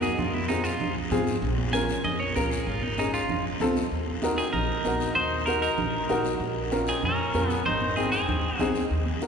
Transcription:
0.00 0.11 F#2 loud
0.00 0.19 G#4 medium
0.00 high conga medium
0.00 short guiro medium
0.18 0.68 F2 loud
0.18 0.34 F4 medium
0.18 high conga soft
0.18 low conga medium
0.18 long guiro medium
0.34 0.48 E4 medium
0.34 high conga medium
0.48 0.71 C4 medium
0.48 0.64 D#4 medium
0.48 0.71 F4 medium
0.48 0.71 G#4 medium
0.48 high conga medium
0.48 short guiro medium
0.64 0.94 F4 loud
0.64 short guiro medium
0.80 1.05 C2 medium
0.80 high conga soft
0.80 low conga medium
0.80 long guiro medium
1.11 1.36 G#2 medium
1.11 1.33 C4 medium
1.11 1.33 F4 medium
1.11 1.33 G#4 loud
1.11 high conga medium
1.11 low conga medium
1.11 short guiro medium
1.27 short guiro medium
1.42 1.92 A#1 loud
1.42 high conga soft
1.42 long guiro medium
1.58 high conga medium
1.73 1.95 C#4 medium
1.73 1.96 F4 medium
1.73 1.96 A#4 medium
1.73 2.03 G#5 loud
1.73 high conga medium
1.73 short guiro medium
1.89 short guiro medium
2.04 2.29 F2 medium
2.04 2.20 D#5 medium
2.04 high conga soft
2.04 low conga medium
2.04 long guiro medium
2.20 2.35 C#5 medium
2.36 2.60 C#2 medium
2.36 2.57 C#4 medium
2.36 2.58 F4 medium
2.36 2.50 A#4 medium
2.36 2.58 A#4 medium
2.36 high conga medium
2.36 short guiro medium
2.50 2.67 G#4 medium
2.50 short guiro medium
2.67 3.16 G#1 loud
2.67 2.83 F4 medium
2.67 high conga soft
2.67 long guiro medium
2.83 2.98 D#4 medium
2.83 high conga medium
2.98 3.20 C#4 medium
2.98 3.20 D#4 medium
2.98 3.13 D#4 medium
2.98 3.20 G#4 medium
2.98 high conga medium
2.98 short guiro medium
3.14 3.44 F4 loud
3.14 short guiro medium
3.29 3.54 F1 medium
3.29 high conga soft
3.29 low conga medium
3.29 long guiro medium
3.60 3.85 C#2 medium
3.60 3.82 C4 loud
3.60 3.82 F4 medium
3.60 3.83 A4 loud
3.60 high conga medium
3.60 low conga medium
3.60 short guiro medium
3.76 high conga medium
3.76 short guiro medium
3.91 4.41 D#2 medium
3.91 high conga soft
3.91 long guiro medium
4.07 high conga medium
4.22 4.45 D#4 medium
4.22 4.45 F#4 medium
4.22 4.45 A#4 medium
4.22 high conga medium
4.22 short guiro medium
4.38 4.52 C4 medium
4.38 4.52 G#4 medium
4.38 short guiro medium
4.53 4.78 A#1 medium
4.53 5.12 D#4 medium
4.53 5.15 A#4 medium
4.53 high conga soft
4.53 low conga medium
4.53 long guiro medium
4.85 5.10 A#1 medium
4.85 5.07 D#4 medium
4.85 5.07 F#4 medium
4.85 5.07 A#4 medium
4.85 high conga medium
4.85 short guiro medium
5.00 high conga medium
5.00 short guiro medium
5.14 5.66 D#2 loud
5.14 5.44 D#4 loud
5.14 5.45 C5 loud
5.14 high conga soft
5.14 long guiro medium
5.45 5.61 D#4 medium
5.45 5.69 D#4 medium
5.45 5.69 F#4 medium
5.45 5.61 A#4 medium
5.45 5.69 A#4 medium
5.45 high conga medium
5.45 short guiro medium
5.62 6.21 D#4 medium
5.62 6.21 A#4 medium
5.62 short guiro medium
5.78 6.03 A#1 medium
5.78 high conga soft
5.78 low conga medium
5.78 long guiro medium
6.09 6.34 A#1 medium
6.09 6.31 D#4 medium
6.09 6.31 F#4 medium
6.09 6.32 A#4 loud
6.09 high conga medium
6.09 short guiro medium
6.25 short guiro medium
6.40 6.90 A#1 loud
6.40 high conga soft
6.40 long guiro medium
6.71 6.94 C#4 medium
6.71 6.94 F4 medium
6.71 6.94 A#4 medium
6.71 high conga medium
6.71 short guiro medium
6.87 7.03 C4 medium
6.87 7.03 G#4 medium
6.87 short guiro medium
7.02 7.28 F2 medium
7.02 7.48 C#4 medium
7.02 7.53 A#4 medium
7.02 high conga soft
7.02 low conga medium
7.02 long guiro medium
7.34 7.59 F2 medium
7.34 7.56 C#4 medium
7.34 7.56 F4 medium
7.34 7.57 A#4 medium
7.34 high conga medium
7.34 short guiro medium
7.48 7.62 B3 medium
7.48 high conga medium
7.48 short guiro medium
7.53 7.65 G#4 medium
7.65 8.16 G#1 loud
7.65 7.95 D#4 loud
7.65 7.96 C5 loud
7.65 high conga soft
7.65 low conga medium
7.65 long guiro medium
7.81 high conga medium
7.96 8.19 C4 medium
7.96 8.12 C4 medium
7.96 8.19 D#4 medium
7.96 8.11 G#4 medium
7.96 8.19 G#4 medium
7.96 high conga medium
7.96 short guiro medium
8.12 8.57 C4 medium
8.12 8.57 G#4 medium
8.12 short guiro medium
8.28 8.53 D#2 medium
8.28 high conga soft
8.28 low conga medium
8.28 long guiro medium
8.57 8.73 C2 medium
8.57 8.71 A#3 medium
8.57 8.81 C4 loud
8.57 8.82 D#4 medium
8.57 8.71 F#4 medium
8.57 8.82 G#4 loud
8.57 high conga medium
8.57 low conga medium
8.57 short guiro medium
8.75 8.89 D#2 medium
8.75 high conga medium
8.75 short guiro medium
8.91 9.27 D#2 loud
8.91 high conga soft
8.91 long guiro medium
9.06 high conga medium
9.22 9.27 D#4 medium
9.22 9.27 F#4 medium
9.22 9.27 A#4 medium
9.22 high conga medium
9.22 short guiro medium

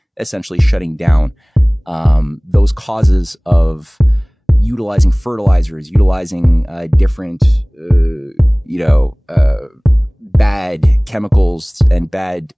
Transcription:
0.59 kick loud
1.08 kick loud
1.56 kick loud
2.05 kick loud
2.54 kick loud
3.03 kick loud
3.52 kick loud
4.00 kick loud
4.49 kick loud
4.98 kick loud
5.47 kick loud
5.95 kick loud
6.44 kick loud
6.93 kick loud
7.42 kick loud
7.91 kick loud
8.39 kick loud
8.39 shaker soft
8.64 shaker medium
8.78 shaker soft
8.88 kick loud
8.88 shaker soft
9.12 shaker medium
9.27 shaker soft
9.37 kick loud
9.37 shaker soft
9.61 shaker medium
9.86 kick loud
9.86 shaker soft
10.10 shaker medium
10.24 shaker soft
10.34 kick loud
10.34 shaker soft
10.59 shaker medium
10.73 shaker soft
10.83 kick loud
10.83 shaker soft
11.07 shaker medium
11.32 kick loud
11.32 shaker soft
11.56 shaker medium
11.70 shaker soft
11.81 kick loud
11.81 shaker soft
12.05 shaker medium

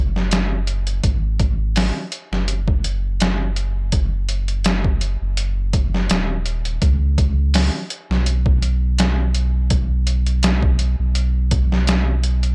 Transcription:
0.00 1.01 F#1 medium
0.16 snare soft
0.31 snare loud
0.31 closed hi-hat medium
0.67 closed hi-hat medium
0.87 closed hi-hat soft
1.04 1.92 G#1 medium
1.04 kick loud
1.04 closed hi-hat medium
1.40 kick medium
1.40 closed hi-hat medium
1.76 snare loud
1.76 open hi-hat medium
2.12 closed hi-hat medium
2.32 5.17 F#1 medium
2.32 snare soft
2.48 closed hi-hat medium
2.68 kick medium
2.84 closed hi-hat medium
3.20 snare loud
3.20 closed hi-hat medium
3.56 closed hi-hat medium
3.92 kick loud
3.92 closed hi-hat medium
4.29 closed hi-hat medium
4.48 closed hi-hat soft
4.64 snare loud
4.64 closed hi-hat medium
4.84 kick medium
5.01 closed hi-hat medium
5.21 6.10 F#1 medium
5.37 closed hi-hat medium
5.73 kick medium
5.73 closed hi-hat medium
5.94 snare soft
6.10 6.79 D#1 medium
6.10 snare loud
6.10 closed hi-hat medium
6.46 closed hi-hat medium
6.65 closed hi-hat soft
6.82 7.70 C#2 medium
6.82 kick loud
6.82 closed hi-hat medium
7.18 kick medium
7.18 closed hi-hat medium
7.54 snare loud
7.54 open hi-hat medium
7.90 closed hi-hat medium
8.10 10.95 B1 medium
8.10 snare soft
8.26 closed hi-hat medium
8.46 kick medium
8.62 closed hi-hat medium
8.98 snare loud
8.98 closed hi-hat medium
9.35 closed hi-hat medium
9.70 kick medium
9.70 closed hi-hat medium
10.07 closed hi-hat medium
10.27 closed hi-hat soft
10.43 snare loud
10.43 closed hi-hat medium
10.63 kick medium
10.79 closed hi-hat medium
10.99 12.54 B1 medium
11.15 closed hi-hat medium
11.51 kick medium
11.51 closed hi-hat medium
11.72 snare soft
11.87 snare loud
11.87 closed hi-hat medium
12.24 closed hi-hat medium
12.43 closed hi-hat soft

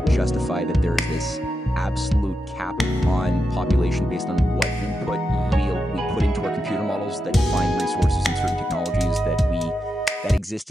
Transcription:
0.00 2.74 D#3 medium
0.00 0.28 B4 medium
0.00 0.27 D#5 medium
0.05 0.43 B1 loud
0.05 2.75 A#3 medium
0.05 2.76 B3 medium
0.05 2.77 D#4 medium
0.05 2.77 C#5 medium
0.05 2.77 A#5 medium
0.05 kick loud
0.09 2.77 C#4 medium
0.09 2.78 F#4 medium
0.75 1.30 A#1 medium
0.75 kick medium
0.98 finger snap loud
1.43 muted fingered electric bass stroke soft
1.66 2.76 B1 medium
2.12 kick medium
2.78 2.98 B1 loud
2.78 3.70 D#3 medium
2.78 3.70 A3 medium
2.78 3.69 B3 medium
2.78 3.71 C#4 medium
2.78 3.70 F#4 medium
2.78 7.30 D#5 medium
2.78 3.70 A5 medium
2.78 finger snap loud
2.82 3.72 F#4 medium
3.03 3.21 A1 medium
3.03 kick loud
3.25 3.62 A#1 medium
3.66 7.28 E3 medium
3.66 7.29 G#3 medium
3.71 4.07 B1 loud
3.71 7.31 E3 medium
3.71 7.30 B3 medium
3.71 7.31 D#4 medium
3.71 7.31 G#4 medium
3.71 7.31 F#5 medium
3.71 kick loud
3.75 7.32 F#4 medium
4.38 4.93 A#1 medium
4.38 kick medium
4.62 finger snap loud
5.07 5.49 A#5 medium
5.07 muted fingered electric bass stroke soft
5.29 6.39 B1 medium
5.52 5.96 A#4 medium
5.52 5.96 C#5 medium
5.52 5.74 G#5 medium
5.52 kick medium
5.75 5.96 F#5 medium
5.98 6.19 G#4 medium
5.98 6.19 B4 medium
5.98 6.40 G#5 medium
6.20 6.42 E4 medium
6.20 6.42 G#4 medium
6.20 kick medium
6.43 6.65 D#4 medium
6.43 6.65 F#4 medium
6.43 6.64 E5 medium
6.66 7.31 C#4 medium
6.66 7.31 E4 medium
6.66 6.87 D#5 medium
6.89 7.31 D#5 medium
7.30 10.38 F#3 medium
7.30 10.38 A#3 medium
7.30 10.38 G#4 medium
7.30 10.38 D#5 medium
7.30 10.38 F#5 medium
7.30 10.38 B5 medium
7.30 closed hi-hat medium
7.30 crash medium
7.34 7.71 G#1 loud
7.34 10.38 B3 medium
7.34 10.38 D#4 medium
7.34 8.20 G#5 loud
7.34 kick loud
7.39 7.43 G4 medium
7.45 10.38 G#4 medium
7.57 closed hi-hat soft
7.80 closed hi-hat medium
8.02 8.57 F#1 medium
8.02 kick medium
8.02 closed hi-hat soft
8.20 8.28 G#5 medium
8.25 8.71 F#5 loud
8.25 finger snap loud
8.25 closed hi-hat medium
8.48 closed hi-hat soft
8.71 9.81 D#5 loud
8.71 muted fingered electric bass stroke soft
8.71 closed hi-hat soft
8.86 closed hi-hat medium
8.93 10.03 G#1 medium
9.01 closed hi-hat medium
9.16 closed hi-hat medium
9.39 kick medium
9.39 closed hi-hat medium
9.61 closed hi-hat medium
9.86 10.38 D#5 medium
10.07 finger snap loud
10.07 closed hi-hat medium
10.29 10.38 G#1 medium
10.29 kick loud
10.29 closed hi-hat medium

